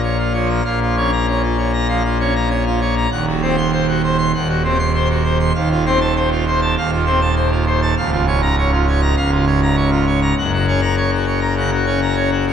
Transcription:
pipe organ
Already playing: A#1 A#2
0.03 C#5
0.18 F4
0.34 F3 C#5
0.49 A#5
0.65 A#1 A#2 F5
0.82 F4
0.97 C#4 C#5
1.12 A#5
1.28 C#5
1.43 F4
1.58 C#5
1.73 A#5
1.88 F3 F5
2.04 F4
2.20 C#4 C#5
2.35 A#5
2.50 C#5
2.67 F4
2.81 C#5
2.97 A#5
3.12 D#1 D#2 F#5
3.27 F#4
3.42 C4 C5
3.57 C6
3.73 C5
3.88 F#4
4.03 C5
4.18 C6
4.35 D#1 D#2 F#5
4.49 F#4
4.64 C4 C5
4.79 C6
4.95 C5
5.10 F#4
5.24 C5
5.40 C6
5.54 D#1 D#2 F5
5.71 F4
5.85 C4 C5
6.01 A5
6.16 C5
6.32 F4
6.47 C5
6.62 A5
6.78 D#1 D#2 F5
6.92 F4
7.06 C4 C5
7.21 A5
7.36 C5
7.52 F4
7.67 C5
7.82 A5
7.97 C#1 C#2 F5
8.12 F4
8.27 C#4 C#5
8.42 A#5
8.58 C#5
8.73 F4
8.88 C#5
9.01 A#5
9.17 C#1 C#2 F5
9.31 F4
9.46 C#4 C#5
9.62 A#5
9.77 C#5
9.92 F4
10.06 C#5
10.22 A#5
10.38 F#1 F#2 F#5
10.53 F#4
10.67 C#4 C#5
10.82 A#5
10.97 C#5
11.12 F#4
11.26 C#5
11.40 A#5
11.56 C#3 F#5
11.72 F#4
11.86 C#4 C#5
12.02 A#5
12.16 C#5
12.32 F#4
12.47 C#5

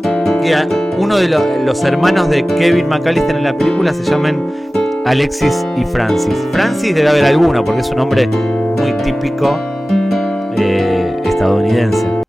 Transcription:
nylon-string guitar
0.03 F3 D4 E4 A4
0.26 D4 E4 A4
0.70 D4 E4 A4
0.92 C3
1.37 D4 E4 A4
1.81 F3
2.04 D4 E4 A4
2.48 D4 E4 A4
2.72 C3
3.16 D4 E4 A4
3.60 F3 C#4 D#4 A4
4.06 C#4 D#4 A4
4.74 C#4 D#4 A4
5.41 F3 C#4 D#4 A4
6.08 C#4 D#4 A4
6.30 C3
6.53 G3 C#4 E4
7.20 D3 C4 F4 A4
7.66 C4 F4 A4
8.11 A2
8.32 C4 F4 A4
8.77 A#3 D4 E4
8.99 C3
9.44 A#3 D4 E4
9.89 G3
10.11 A#3 D4 E4
10.57 C4 F4 A4
10.79 D3
11.24 C4 F4 A4
11.69 A2
11.92 C4 F4 A4

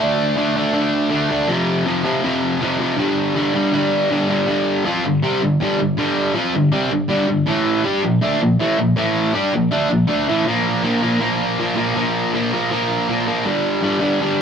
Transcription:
distorted electric guitar
0.00 D3 A3 D4
0.36 D3 A3 D4
0.56 D3 A3 D4
0.73 D3 A3 D4
1.10 D3 A3 D4
1.30 D3 A3 D4
1.47 F2 C3 F3
1.86 F2 C3 F3
2.05 F2 C3 F3
2.24 F2 C3 F3
2.61 F2 C3 F3
2.80 F2 C3 F3
2.98 G2 D3 G3
3.35 G2 D3 G3
3.54 G2 D3 G3
3.73 G2 D3 G3
4.10 G2 D3 G3
4.29 G2 D3 G3
4.47 G2 D3 G3
4.85 F3 C4 F4
5.05 G2 D3
5.22 C3 G3 C4
5.42 G2 D3
5.60 G2 D3 G3
5.79 G2 D3
5.97 G2 D3 G3
6.35 F3 C4 F4
6.53 G2 D3
6.72 C3 G3 C4
6.91 G2 D3
7.09 G2 D3 G3
7.28 G2 D3
7.46 A2 E3 A3
7.84 G3 D4 G4
8.03 A#2 F3
8.21 D3 A3 D4
8.41 A#2 F3
8.60 A2 E3 A3
8.79 A#2 F3
8.96 A2 E3 A3
9.34 G3 D4 G4
9.54 A#2 F3
9.71 D3 A3 D4
9.90 A#2 F3
10.07 D3 A3 D4
10.28 A2 E3 A3
10.46 A#2 F3 A#3
10.83 A#2 F3 A#3
11.02 A#2 F3 A#3
11.20 A#2 F3 A#3
11.59 A#2 F3 A#3
11.76 A#2 F3 A#3
11.95 A#2 F3 A#3
12.34 A#2 F3 A#3
12.53 A#2 F3 A#3
12.70 A#2 F3 A#3
13.09 A#2 F3 A#3
13.27 A#2 F3 A#3
13.45 G2 D3 G3
13.82 G2 D3 G3
14.00 G2 D3 G3
14.21 G2 D3 G3

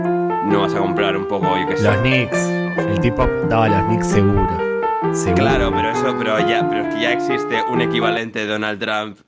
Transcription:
grand piano
Already playing: F3
0.05 F4
0.30 A4
0.48 E3 G4
0.75 F4
0.97 G4
1.41 D3 A4
1.67 A#4
1.87 C3 C5
2.12 D5
2.32 F3 D5
2.76 E3 C5
2.98 D3
3.19 C3 A#4
3.43 D3
3.66 E3 A4
3.88 F3
4.11 G3 G4
4.37 A4
4.59 A#4
4.83 A4
5.02 E3 G4
5.27 F4
5.47 D3 G4
5.73 A4
5.93 B2 G#4
6.38 C#3 F4
6.60 D3
6.84 E4
7.07 F4
7.30 G#4
7.54 A4
7.73 E3 G4
8.01 F4

